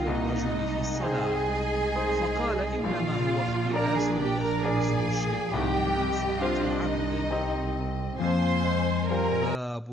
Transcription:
Already playing: double bass section C2, harp D#4 G4 C5
0.05 grand piano C2, harp C3, clarinet A#3, viola section D#4, cello section D#4, violin section D#5
0.29 harp C4
0.52 clarinet G#3, harp D#4
0.77 harp G#4
1.01 clarinet C4, grand piano D#4 G#4 C5, viola section G#4, cello section G#4, harp C5, violin section G#5
1.26 harp D#5
1.48 clarinet G#3, harp G#5
1.72 harp C5
1.95 grand piano D#4 G#4 C5, harp G#4
2.17 harp C4
2.40 harp D#4
2.63 harp C4
2.84 double bass section A#1, grand piano A#1, harp A#2, clarinet A#3, cello section F4, viola section F4, violin section D5 F5
3.08 harp F3
3.30 harp D4
3.53 harp A#4
3.73 clarinet D4, grand piano D4 A#4 D5, cello section A#4, viola section A#4, harp D5, violin section A#5
3.97 cello section G#4, viola section G#4, harp A#4, violin section G#5
4.19 cello section G4, viola section G4, violin section G5, harp A#5
4.41 viola section A#4, cello section A#4, harp D5, violin section A#5
4.64 grand piano D4 A#4 D5, viola section G#4, cello section G#4, violin section G#5
4.88 harp F3
5.10 harp D4
5.31 harp F3
5.52 double bass section C2, grand piano C2, harp C3, clarinet D#4, viola section G4, cello section G4, violin section D#5 G5
5.97 harp C4, clarinet C4
6.40 grand piano C4 G4 C5, clarinet D4, cello section F4, viola section F4, violin section F5
6.63 viola section D4, cello section D4, harp C5, violin section D5
6.85 viola section D#3, cello section D#4, violin section D#5
7.08 harp D#5
7.30 clarinet C4, grand piano C4 G4 D#5
7.75 harp C4
8.18 double bass section F2, grand piano F2, harp F3, clarinet A#3, cello section C5, viola section C5, violin section G#5 C6
8.42 harp F4
8.63 clarinet G#3
9.08 clarinet G3, grand piano G3 F4 C5, cello section A#4, viola section A#4, harp C5, violin section A#5

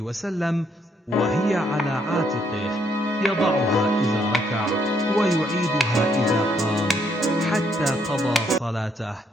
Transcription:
1.12 grand piano G#3 C#4 D#4, string section G#3 C#4 B4 D#5
1.16 grand piano F#4 B4, shaker
1.48 shaker
1.66 shaker
1.80 finger snap, shaker
2.08 grand piano G#3 C#4 D#4
2.12 grand piano F#4 B4, shaker
2.30 shaker
2.44 shaker
2.62 shaker
2.76 shaker
2.94 shaker
3.08 shaker
3.25 finger snap
3.37 grand piano G#3 C#4 D#4 F#4 C#5, shaker
3.58 shaker
3.67 grand piano G#3 C#4 D#4
3.72 grand piano F#4 B4, shaker
4.03 shaker
4.22 shaker
4.35 finger snap, shaker
4.63 grand piano G#3 C#4 D#4
4.67 grand piano F#4 B4, shaker
4.85 shaker
4.99 shaker
5.17 shaker
5.31 shaker
5.49 shaker
5.63 shaker
5.81 finger snap
5.93 grand piano G#3 C#4 D#4 F#4 C#5, shaker
6.13 shaker
6.23 string section E3, grand piano G#3 C#4 D#4, clean electric guitar C#4
6.27 grand piano E4 B4, shaker
6.58 clean electric guitar G#3, shaker
6.77 shaker
6.90 clean electric guitar G#3, finger snap, shaker
7.18 grand piano G#3 C#4 D#4, clean electric guitar C#4
7.23 grand piano E4 B4, shaker
7.41 shaker
7.54 clean electric guitar G#3, shaker
7.73 shaker
7.86 clean electric guitar G#3, shaker
8.05 shaker
8.18 clean electric guitar C#4, shaker
8.36 finger snap
8.48 grand piano F#3 B3 C#4 E4 C#5, string section F#3 E4 B4, clean electric guitar B3, shaker

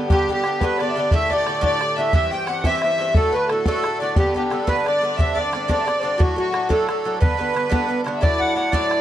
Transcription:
Already playing: bouzouki B3 G4
0.06 bouzouki G2, fiddle G4, bodhran
0.11 bouzouki D3 B3 G4, accordion G4
0.26 bouzouki G2 D3, fiddle G4, bodhran
0.31 bouzouki B3 G4, accordion G4
0.44 bouzouki G2 D3 B3, bodhran
0.48 bouzouki G4
0.60 bouzouki G2 D3 B3, fiddle B4, bodhran
0.64 bouzouki G4, accordion B4
0.78 bouzouki G2 D3, fiddle D5, accordion D5, bodhran
0.82 bouzouki B3 G4
0.89 fiddle E5
0.96 bouzouki G2 D3 B3 G4, fiddle D5
1.11 bouzouki A2 D3 A3 G4, fiddle E5, accordion E5, bodhran
1.30 bouzouki A2 D3 A3 G4, fiddle D5, accordion D5, bodhran
1.46 bouzouki A2 D3 A3 G4, bodhran
1.61 bouzouki A2 D3 A3 G4, fiddle D5, bodhran
1.66 accordion D5
1.79 bouzouki A2 D3 A3 G4, bodhran
1.96 bouzouki A2 D3 A3, fiddle E5, accordion E5
2.00 bouzouki G4
2.11 bouzouki G2 E3 C4, fiddle E5, bodhran
2.15 bouzouki G4, accordion E5
2.30 bouzouki G2 E3 C4 G4, fiddle G5, accordion G5, bodhran
2.45 bouzouki G2 E3 C4, fiddle F#5, bodhran
2.50 bouzouki G4, accordion F#5
2.63 bouzouki G2 E3 C4 G4, fiddle E5, accordion E5, bodhran
2.80 bouzouki G2 E3, fiddle E5, accordion E5, bodhran
2.84 bouzouki C4 G4
2.98 bouzouki G2 E3 C4 G4
3.14 bouzouki A2 D3 A3 F#4, fiddle A4, accordion A4, bodhran
3.31 bouzouki A2 D3, fiddle B4, accordion B4, bodhran
3.35 bouzouki A3 F#4
3.47 bouzouki A2 D3, fiddle A4, bodhran
3.51 bouzouki A3 F#4, accordion A4
3.65 bouzouki A2 D3 A3 F#4, fiddle A4, accordion A4, bodhran
3.84 bouzouki A2 D3 A3 F#4, bodhran
3.99 bouzouki A2 D3 A3, fiddle D5, accordion D5
4.03 bouzouki F#4
4.15 bouzouki G2 D3 B3 D4, fiddle G4, accordion G4, bodhran
4.34 bouzouki G2 D3 B3 D4, fiddle G4, accordion G4, bodhran
4.50 bouzouki G2 D3 B3 D4, accordion A4, bodhran
4.67 bouzouki G2 D3 B3 D4, fiddle B4, accordion B4, bodhran
4.85 bouzouki G2 D3 B3 D4, fiddle D5, accordion D5, bodhran
5.01 bouzouki G2 D3 B3 D4
5.17 bouzouki G2 D3 C4 D4, fiddle E5, accordion E5, bodhran
5.34 bouzouki G2 D3 C4, fiddle D5, accordion D5, bodhran
5.39 bouzouki D4
5.52 bouzouki G2 D3 C4 D4, bodhran
5.67 bouzouki G2 D3 C4, fiddle D5, bodhran
5.71 bouzouki D4, accordion D5
5.79 fiddle E5
5.85 bouzouki G2 D3 C4, fiddle D5, bodhran
5.89 bouzouki D4
5.99 bouzouki G2, fiddle C5
6.03 bouzouki D3 C4 D4, fiddle D5
6.18 bouzouki A2 F#3 A3 D4, accordion F#4, fiddle F#4, bodhran
6.36 bouzouki A2 F#3 A3 D4, fiddle F#4, accordion F#4, bodhran
6.52 bouzouki A2 F#3 A3 D4, bodhran
6.69 bouzouki A2 F#3 A3 D4, fiddle A4, accordion A4, bodhran
6.88 bouzouki A2 F#3 A3 D4, fiddle A4, accordion A4, bodhran
7.04 bouzouki A2 F#3 A3 D4, fiddle A4
7.19 bouzouki G2 D3 B3, fiddle B4, accordion B4, bodhran
7.23 bouzouki D4
7.37 bouzouki G2 D3 B3 D4, bodhran
7.54 bouzouki G2 D3 B3 D4, bodhran
7.70 bouzouki G2 D3 B3 D4, bodhran
7.87 bouzouki G2 D3 B3 D4
8.04 bouzouki G2 D3 B3 D4, bodhran
8.16 fiddle E5
8.21 bouzouki A2 F#3 D4 E4, accordion D5, fiddle D5, bodhran
8.40 accordion F#5, bodhran
8.55 bouzouki A2 F#3 D4 E4, accordion F#5
8.71 bouzouki A2 F#3 D4 E4, accordion D5, fiddle D5, bodhran
8.91 bodhran

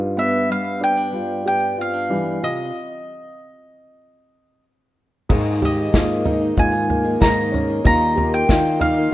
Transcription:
Already playing: steel-string acoustic guitar G2, picked electric bass G2, upright piano F4
0.17 upright piano B3, steel-string acoustic guitar B3, mandolin E5
0.50 steel-string acoustic guitar G3, mandolin F5
0.81 steel-string acoustic guitar C4, upright piano D4, mandolin G5
0.97 steel-string acoustic guitar D4
1.13 steel-string acoustic guitar G3, upright piano F4
1.46 steel-string acoustic guitar B3, upright piano G4, mandolin G5
1.77 steel-string acoustic guitar C4, upright piano F4
1.81 mandolin F5
1.93 steel-string acoustic guitar D4
2.09 upright piano E3, steel-string acoustic guitar G3
2.42 steel-string acoustic guitar C3, upright piano F4, mandolin D#5
5.29 steel-string acoustic guitar G#2 G#3 A#3 D#4 G#4, picked electric bass G#2, upright piano D#4, kick, floor tom, crash
5.61 steel-string acoustic guitar D#3 G#3 A#3 D#4 G#4, upright piano G4, mandolin D#5, floor tom
5.92 picked electric bass G#2, steel-string acoustic guitar G#3 A#3 D#4 G#4, upright piano F4, kick, snare, floor tom
6.24 steel-string acoustic guitar G#3 A#3 D#4 G#4, upright piano D#4, floor tom
6.39 steel-string acoustic guitar A#3 D#4 G#4
6.57 picked electric bass G#2, steel-string acoustic guitar D#3, upright piano F4, mandolin G#5, kick, floor tom
6.72 steel-string acoustic guitar A#3 D#4 G#4
6.90 steel-string acoustic guitar A#3, floor tom
7.04 steel-string acoustic guitar A#3 D#4 G#4
7.20 picked electric bass G#2, steel-string acoustic guitar D#3 G#3 A#3 D#4 G#4, upright piano D#4, mandolin A#5, kick, snare, floor tom
7.52 steel-string acoustic guitar G#3 A#3 D#4 G#4, upright piano C#4, floor tom
7.69 steel-string acoustic guitar A#3 D#4 G#4
7.84 picked electric bass D#2, steel-string acoustic guitar D#3 G3 A#3 D#4 F4, upright piano D#4, mandolin A#5, kick, floor tom
8.16 steel-string acoustic guitar G3 A#3 D#4 F4, upright piano G4, floor tom
8.34 mandolin G5
8.49 steel-string acoustic guitar D#3 G3 A#3 D#4 F4, picked electric bass D#3, upright piano F4, kick, snare, floor tom
8.80 steel-string acoustic guitar G3 A#3 D#4 F4, upright piano D#4, mandolin F5, floor tom
8.96 steel-string acoustic guitar A#3 D#4 F4

